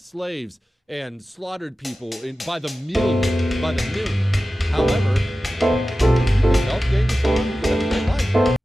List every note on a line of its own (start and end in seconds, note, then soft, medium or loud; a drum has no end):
1.84 closed hi-hat soft
2.11 closed hi-hat soft
2.40 closed hi-hat soft
2.67 closed hi-hat soft
2.94 3.21 G2 medium
2.94 3.71 B2 soft
2.94 3.71 E4 soft
2.94 3.71 A4 soft
2.94 3.71 C5 soft
2.94 ride soft
3.22 3.49 F2 medium
3.22 hi-hat pedal soft
3.22 ride medium
3.39 ride soft
3.50 3.77 E2 medium
3.50 ride soft
3.77 4.05 A2 medium
3.77 hi-hat pedal soft
3.77 ride soft
3.94 ride soft
4.05 4.32 G2 medium
4.05 ride soft
4.33 4.59 F2 medium
4.33 hi-hat pedal soft
4.33 ride soft
4.59 4.69 E2 medium
4.59 ride soft
4.69 4.77 D2 soft
4.77 4.87 B1 medium
4.77 4.87 A3 soft
4.77 4.88 D4 soft
4.77 4.88 G4 soft
4.77 4.88 B4 medium
4.87 5.15 G2 medium
4.87 hi-hat pedal soft
4.87 ride soft
5.15 5.42 D2 medium
5.15 ride soft
5.43 5.70 E2 medium
5.43 hi-hat pedal soft
5.43 ride soft
5.60 5.70 B3 medium
5.60 5.71 E4 medium
5.60 5.71 A4 soft
5.60 5.71 C5 medium
5.60 ride soft
5.71 5.98 A1 medium
5.88 ride soft
5.99 6.10 B1 medium
5.99 6.14 G3 soft
5.99 6.14 C4 soft
5.99 6.14 F4 medium
5.99 6.15 A4 medium
5.99 hi-hat pedal soft
5.99 ride soft
6.08 6.17 G1 soft
6.16 ride soft
6.26 6.53 G1 medium
6.26 ride soft
6.43 6.53 G3 soft
6.43 6.53 C4 soft
6.43 6.53 F4 soft
6.43 6.53 A4 soft
6.54 6.80 A1 medium
6.54 hi-hat pedal medium
6.54 ride soft
6.70 ride soft
6.81 7.08 B1 medium
6.81 ride soft
7.09 7.36 C#2 medium
7.09 hi-hat pedal soft
7.09 ride soft
7.24 7.35 A3 soft
7.24 7.35 D4 soft
7.24 7.35 G4 soft
7.24 7.35 B4 medium
7.24 ride soft
7.36 7.63 D2 medium
7.36 ride soft
7.63 7.90 E2 medium
7.63 8.04 A3 soft
7.63 8.04 D4 soft
7.63 8.04 G4 soft
7.63 8.04 B4 soft
7.63 hi-hat pedal soft
7.63 ride soft
7.80 ride soft
7.91 8.17 F2 medium
7.91 snare soft
7.91 ride soft
8.07 kick soft
8.18 8.45 G2 medium
8.18 hi-hat pedal soft
8.18 ride soft
8.34 8.45 B3 medium
8.34 8.45 E4 medium
8.34 8.45 A4 medium
8.34 8.46 C5 medium
8.46 8.56 B2 medium
8.46 ride soft